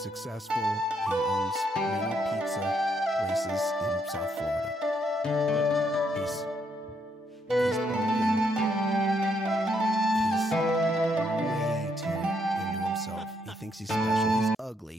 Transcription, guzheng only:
0.00 0.90 A2 soft
1.75 4.37 G3 medium
5.24 7.94 D3 soft
5.48 7.28 A3 soft
5.70 7.50 D4 soft
5.94 7.72 E4 soft
6.16 7.94 A4 soft
8.58 11.17 G3 medium
10.51 13.06 E3 medium
13.89 14.55 A2 medium

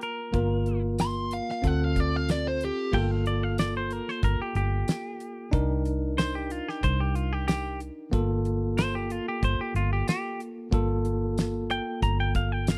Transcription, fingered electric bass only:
0.33 1.39 G1 medium
1.63 2.69 D2 medium
2.93 3.99 G1 loud
4.23 4.37 G1 medium
4.39 muted fingered electric bass stroke soft
4.55 4.82 G1 medium
5.53 6.59 C2 loud
6.83 7.89 C2 loud
8.13 9.19 G1 loud
9.43 9.56 G1 medium
9.74 10.01 G1 medium
10.72 11.78 G1 medium
12.02 12.78 G1 loud

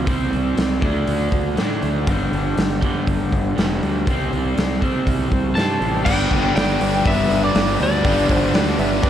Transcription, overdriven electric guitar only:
0.06 0.80 C3 medium
0.06 0.81 G3 medium
0.06 0.82 C4 loud
0.81 1.55 D3 medium
0.81 1.56 A3 medium
0.81 1.57 D4 medium
1.56 2.05 D3 medium
1.56 2.06 A3 medium
1.56 2.07 D4 medium
2.06 2.80 G2 medium
2.06 2.81 D3 medium
2.06 2.81 G3 medium
2.82 3.55 G2 medium
2.82 3.56 D3 medium
2.82 3.60 G3 medium
3.56 4.05 G2 medium
3.56 4.06 D3 medium
3.60 4.08 G3 medium
4.06 4.80 C3 medium
4.06 4.81 G3 medium
4.10 4.80 C4 medium
4.81 5.56 G3 medium
4.81 5.55 C4 medium
4.86 5.55 C3 medium
5.56 6.05 C3 medium
5.56 6.05 G3 medium
5.56 6.06 C4 medium
6.05 8.03 G2 medium
6.05 8.04 D3 loud
6.05 8.05 G3 loud
8.05 9.09 G2 medium
8.05 9.09 D3 loud
8.05 9.09 G3 loud

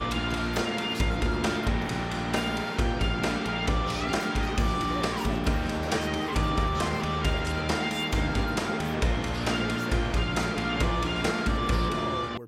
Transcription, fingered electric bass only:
0.00 0.59 A#1 medium
1.00 1.17 A#1 medium
1.22 1.57 D2 medium
1.67 1.84 A#1 medium
1.89 2.60 A#1 medium
2.79 2.96 A#2 medium
3.01 3.36 A#1 medium
3.46 4.16 A#1 medium
4.58 4.75 A#1 medium
4.80 5.15 A#1 medium
5.24 5.42 A#1 medium
5.47 6.17 D#2 medium
6.36 6.53 D#3 medium
6.58 6.93 D#2 medium
7.03 7.73 D#2 medium
8.12 8.30 D#2 medium
8.36 8.71 G2 loud
8.80 8.97 D#2 medium
9.02 9.72 A#1 medium
9.92 10.09 A#2 medium
10.14 10.49 A#1 medium
10.57 11.28 A#1 loud
11.70 11.87 A#1 loud
11.91 12.09 D2 loud

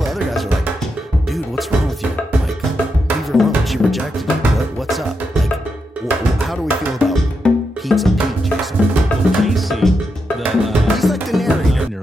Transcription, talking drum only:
3.34 3.41 A#3 medium
3.40 3.79 G#3 loud
3.80 4.28 F#3 loud
3.80 3.85 G#3 medium
4.28 4.43 D#3 medium
4.28 4.30 F#3 medium
4.44 5.16 C#3 medium
7.01 7.47 C#4 loud
7.45 7.92 A#3 loud
7.91 8.07 G#3 loud
8.05 8.79 F#3 loud
8.79 9.22 G#3 medium
9.25 9.40 F#3 medium
9.38 9.84 G#3 loud
9.82 10.44 F#3 medium
10.54 10.60 A#3 medium
10.59 10.87 G#3 medium
10.87 11.05 G#3 medium
11.03 11.33 F#3 medium
11.34 11.47 F#3 medium
11.47 11.66 D#3 medium
11.47 11.50 F#3 medium
11.65 11.88 C#3 medium

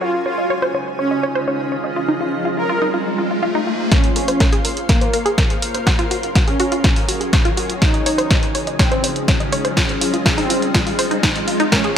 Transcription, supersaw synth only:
0.01 0.18 F4 loud
0.26 0.51 F4 medium
0.99 1.24 C#4 medium
2.58 2.83 A#4 loud
3.92 4.08 C#4 loud
4.16 4.41 C#4 medium
4.89 5.14 A#3 loud
6.48 6.73 C#4 loud
7.82 7.99 D#4 loud
8.06 8.31 D#4 loud
8.79 9.04 C4 loud
10.38 10.63 C4 loud
11.72 11.89 C#4 loud

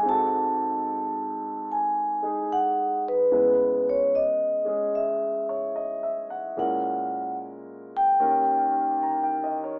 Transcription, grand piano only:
0.00 3.28 G#2 medium
0.00 2.21 G#3 soft
0.05 3.31 C4 medium
0.05 3.32 F#4 soft
0.11 3.33 A4 medium
2.22 3.30 G#3 soft
2.22 3.31 D#4 soft
2.22 3.31 G#4 soft
3.31 6.57 C#3 soft
3.31 4.63 G#3 soft
3.31 6.57 B3 soft
3.31 6.56 E4 soft
3.31 6.58 B4 soft
4.65 6.56 G#3 soft
4.65 6.56 C#4 soft
4.65 6.57 G#4 soft
5.49 5.91 C#5 soft
5.76 6.27 D#5 medium
6.03 6.45 E5 soft
6.30 6.72 F#5 medium
6.57 8.20 A#2 soft
6.57 8.20 G#3 soft
6.57 8.19 C#4 soft
6.57 8.21 E4 soft
6.57 8.20 A#4 soft
8.20 9.79 D#2 medium
8.20 9.79 D#3 medium
8.20 9.79 C#4 soft
8.20 9.79 G4 soft
8.20 9.79 A#4 medium
9.03 9.41 A#5 soft
9.23 9.58 G5 soft
9.44 9.68 D#5 soft
9.64 9.79 C#5 soft

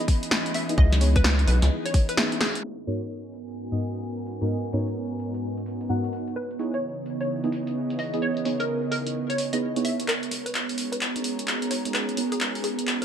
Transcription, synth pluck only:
0.55 0.70 E5 medium
0.78 0.98 D#5 medium
1.16 1.34 B4 loud
1.48 1.68 B4 medium
1.86 1.95 C#5 medium
2.09 2.27 B4 medium
2.41 2.56 G#4 medium
6.36 6.56 B4 loud
6.74 6.99 C#5 loud
7.21 7.45 C#5 medium
7.99 8.14 D#5 medium
8.22 8.42 C#5 medium
8.60 8.78 A#4 medium
8.91 9.12 A#4 loud
9.30 9.40 C#5 medium
9.53 9.71 D#5 medium
9.85 10.00 E5 medium
10.08 10.28 A#4 medium
10.46 10.71 B4 loud
10.92 11.17 B4 medium
11.71 11.86 C#5 medium
11.94 12.14 B4 medium
12.32 12.50 G#4 loud
12.64 12.84 G#4 medium

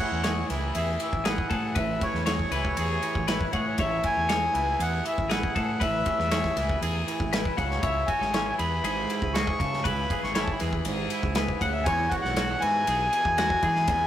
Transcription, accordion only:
0.00 0.46 F#5 medium
0.75 1.00 E5 medium
1.02 1.25 E5 medium
1.26 1.78 F#5 medium
1.77 2.03 E5 medium
2.02 3.52 C#5 medium
3.53 3.66 C#5 medium
3.68 3.80 C#5 medium
3.80 4.05 E5 loud
4.05 4.82 G#5 loud
4.82 5.04 F#5 medium
5.07 5.30 E5 loud
5.30 5.82 F#5 medium
5.82 6.78 E5 loud
7.60 7.69 C#5 medium
7.71 7.82 C#5 medium
7.82 8.08 E5 medium
8.06 8.54 G#5 medium
8.59 9.37 B5 loud
9.34 9.86 C#6 loud
9.84 10.21 B5 loud
10.24 10.33 C#6 medium
10.34 10.43 B5 medium
10.42 10.51 A5 medium
10.52 10.61 B5 medium
11.60 11.73 F#5 medium
11.73 11.85 E5 medium
11.84 12.11 G#5 loud
12.09 12.15 F#5 loud
12.22 12.62 F#5 loud
12.60 14.06 G#5 loud

